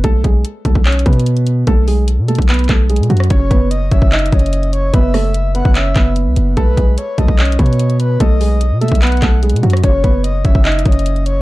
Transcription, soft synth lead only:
\new Staff \with { instrumentName = "Soft synth lead" } { \time 4/4 \key b \mixolydian \tempo 4 = 147 r1 | r1 | cis''4 dis''8 e''4 dis''4 cis''8 | e''4. fis''8 e''4 r4 |
b'4 cis''8 dis''4 cis''4 b'8 | dis''4. e''8 fis''4 r4 | cis''4 dis''8 e''4 dis''4 cis''8 | }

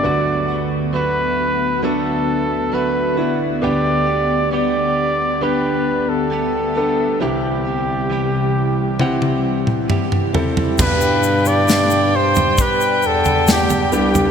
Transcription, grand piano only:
<<
  \new Staff \with { instrumentName = "Grand piano" } { \time 4/4 \key g \major \tempo 4 = 67 <b d' fis'>2 <b d' a'>4. <b d' e'>8 | <b d' g'>2 <b d' g'>4. <b d' a'>8 | <c' e' g'>2 <c' e' fis''>4. <c' e' a'>8 | <b, g d' g'>2 r4. <g b d' g'>8 | }
  \new Staff \with { instrumentName = "Grand piano" } { \clef bass \time 4/4 \key g \major <d, d>1 | <d, d>1 | <c, c>1 | g,4. r2 r8 | }
>>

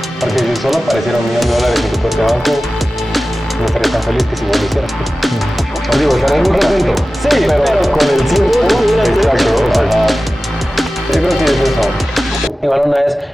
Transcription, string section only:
\new Staff \with { instrumentName = "String section" } { \time 4/4 \key a \minor \tempo 4 = 173 << { g'1 | a'1~ | a'1 | d'1~ |
d'1 | a'1~ | a'1 | g'1~ |
g'1 | } \\ { <e c'>1 | <e c'>1~ | <e c'>1~ | <e c'>1~ |
<e c'>1~ | <e c'>1~ | <e c'>1~ | <e c'>1~ |
<e c'>1 | } >> }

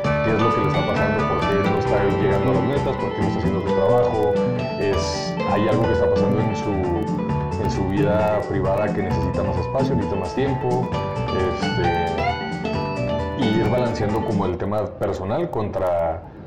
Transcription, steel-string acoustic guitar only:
\new Staff \with { instrumentName = "Steel-string acoustic guitar" } { \time 4/4 \key g \major \tempo 4 = 132 d''8. d''8. fis''8 e''8 d''8 d''8 g'8~ | g'2. r4 | b'8. b'8. d''8 e''8. d''4 c''16~ | c''8. b'8. d''2 r8 |
r1 | r1 | d''8. d''8. fis''8 g''8. fis''4 e''16~ | e''8. d''8. fis''2 r8 | }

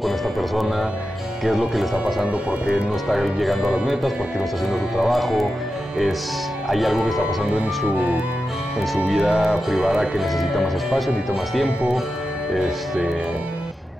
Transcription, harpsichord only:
<<
  \new Staff \with { instrumentName = "Harpsichord" } { \time 3/4 \key b \minor \tempo 4 = 106 <d' fis' b'>2 <cis' fis' cis''>4 | <e' fis' cis''>2. | <d' fis' b'>2 <cis' e' cis''>4 | <d' fis' b'>2. |
\key d \major <a fis' a'>2. | <a g' a'>2 <a fis' a'>4 | <a e' a'>4 <b g' d''>4 <cis' g' a'>4 | <d' fis' a'>2. | }
  \new Staff \with { instrumentName = "Harpsichord" } { \clef bass \time 3/4 \key b \minor b,4 fis,4 ais,4 | ais,4 b,4 cis4 | b,4 b4 ais,4 | b,4 d4 cis4 |
\key d \major d4 cis4 b,4 | cis4 e4 d4 | cis4 b,4 a,4 | d4 cis4 e4 | }
>>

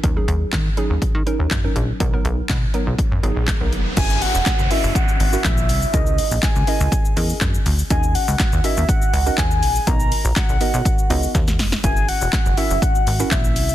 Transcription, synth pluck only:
\new Staff \with { instrumentName = "Synth pluck" } { \time 4/4 \key fis \mixolydian \tempo 4 = 122 <fis cis' dis' ais'>16 <fis cis' dis' gis'>4 r16 <fis cis' dis' gis'>8. r16 <fis cis' dis' ais'>8 r16 <fis cis' dis' ais'>8 r16 | <fis b dis' ais'>16 <fis b dis' ais'>4 r16 <fis b dis' ais'>8. r16 <fis b dis' gis'>8 r16 <fis b dis' ais'>8 r16 | <cis' e' fis' ais' e''>4~ <cis' e' fis' ais' e''>16 r16 <cis' e' fis' ais' dis''>4 r16 <cis' e' fis' ais' e''>4 r16 | <cis' e' gis' ais' dis''>4~ <cis' e' gis' ais' dis''>16 r16 <cis' e' gis' ais' dis''>8. r16 <cis' e' gis' ais' dis''>4~ <cis' e' gis' ais' dis''>16 r16 |
<cis' dis' fis' ais' dis''>4~ <cis' dis' fis' ais' dis''>16 r16 <cis' dis' fis' ais' dis''>4 r16 <cis' dis' fis' ais' dis''>4 r16 | <b dis' fis' ais' dis''>4~ <b dis' fis' ais' dis''>16 r16 <b dis' fis' ais' dis''>8. r16 <b dis' fis' ais' dis''>4~ <b dis' fis' ais' dis''>16 r16 | <cis' e' fis' ais' e''>4~ <cis' e' fis' ais' e''>16 r16 <cis' e' fis' ais' fis''>4 r16 <cis' e' fis' ais' e''>4 r16 | }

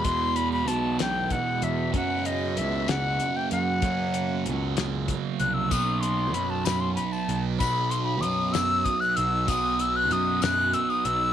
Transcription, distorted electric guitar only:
\new Staff \with { instrumentName = "Distorted electric guitar" } { \clef bass \time 6/8 \key b \major \tempo 4. = 64 <e, b, e>2. | <fis, cis fis>2. | <fis, cis fis>2. | <b, fis b>2. |
<b, fis b>2. | <b, fis b>2. | }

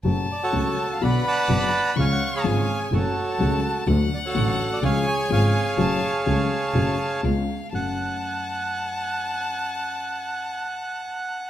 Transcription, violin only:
\new Staff \with { instrumentName = "Violin" } { \time 4/4 \key fis \minor \tempo 4 = 125 a''2 b''2 | cis'''4 gis''4 a''2 | fis''2 gis''2 | a''4 a''2 eis''4 |
a''1~ | a''1 | }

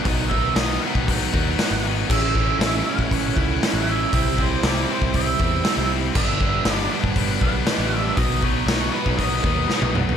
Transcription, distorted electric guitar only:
\new Staff \with { instrumentName = "Distorted electric guitar" } { \time 4/4 \key b \minor \tempo 4 = 118 <b, dis fis b dis'>8 <fis b dis'>8 <dis fis b dis'>8 <b, dis fis b dis'>8 <dis fis b dis'>8 <fis b dis'>8 <dis fis b dis'>8 <b, dis fis b dis'>8 | <a, e a cis' e'>8 <a cis' e'>8 <e a cis' e'>8 <a, e a cis' e'>8 <e a cis' e'>8 <a cis' e'>8 <e a cis' e'>8 <a, e a cis' e'>8 | <c g c' e'>8 <g c' e'>8 <c g c' e'>8 <c g c' e'>8 <c g c' e'>8 <g c' e'>8 <c g c' e'>8 <c g c' e'>8 | <g, d g b d'>8 <g b d'>8 <d g b d'>8 <g, d g b d'>8 <d g b d'>8 <g b d'>8 <d g b d'>8 <g, d g b d'>8 |
<b, fis b dis'>8 <fis b dis'>8 <b, fis b dis'>8 <b, fis b dis'>8 <b, fis b dis'>8 <fis b dis'>8 <b, fis b dis'>8 <b, fis b dis'>8 | }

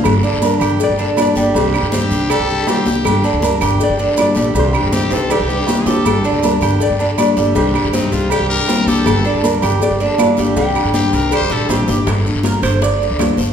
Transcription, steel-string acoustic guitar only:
\new Staff \with { instrumentName = "Steel-string acoustic guitar" } { \time 4/4 \key g \minor \tempo 4 = 160 <d g bes d' a'>8 <bes d' a'>8 <d g bes d'>4 r8 <bes d' a'>8 <d g bes d' a'>8 <bes d' a'>8 | <c ees g d' g'>8 <g d' g'>8 <c ees g d' g'>4 r8 <g d' g'>8 <c ees g d' g'>8 <g d' g'>8 | <d g bes d' a'>8 <bes d' a'>8 <d g bes d'>4 r8 <bes d' a'>8 <d g bes d' a'>8 <bes d' a'>8 | <c ees g d' g'>8 <g d' g'>8 <c ees g d' g'>4 r8 <g d' g'>8 <c ees g d' g'>8 <g d' g'>8 |
<d g bes d' a'>8 <bes d' a'>8 <d g bes d'>4 r8 <bes d' a'>8 <d g bes d' a'>8 <bes d' a'>8 | <c ees g d' g'>8 <g d' g'>8 <c ees g d' g'>4 r8 <g d' g'>8 <c ees g d' g'>8 <g d' g'>8 | <d g bes d' a'>8 <bes d' a'>8 <d g bes d'>4 r8 <bes d' a'>8 <d g bes d' a'>8 <bes d' a'>8 | <c ees g d' g'>8 <g d' g'>8 <c ees g d' g'>4 r8 <g d' g'>8 <c ees g d' g'>8 <g d' g'>8 |
<d g bes d' a'>8 <bes d' a'>8 <d g bes d' a'>4 r8 <bes d' a'>8 <d g bes d' a'>8 <bes d' a'>8 | }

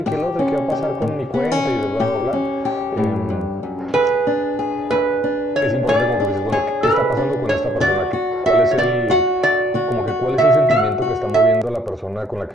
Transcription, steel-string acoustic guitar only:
\new Staff \with { instrumentName = "Steel-string acoustic guitar" } { \time 12/8 \key a \mixolydian \tempo 4. = 62 << { g'8 cis'8 g'4 b16 cis'8. g'8 cis'8 g'2 | gis'8 d'8 gis'4 d'4 gis'8 d'8 gis'4 d'4 | fis'8 fis'8 fis'4 fis'4 fis'8 fis'8 fis'4 fis'4 | } \\ { a,4 r8 a,4 r8 a,4 r8 a,8 g,8 fis,8 | e,4 r8 e,4 r8 e,4 r8 e,4 r8 | d4 r8 d4 r8 d4 r8 d4 r8 | } >> }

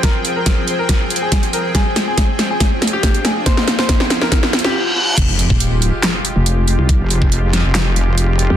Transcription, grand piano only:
\new Staff \with { instrumentName = "Grand piano" } { \time 4/4 \key f \minor \tempo 4 = 140 bes'8 r16 bes'8. r16 bes'8. r16 aes'8 r16 bes'8 | aes'8 r16 aes'8. r16 aes'8. r16 g'8 r16 aes'8 | c''8 r16 c''8. r16 bes'8. r16 g'16 r4 | r1 |
r1 | }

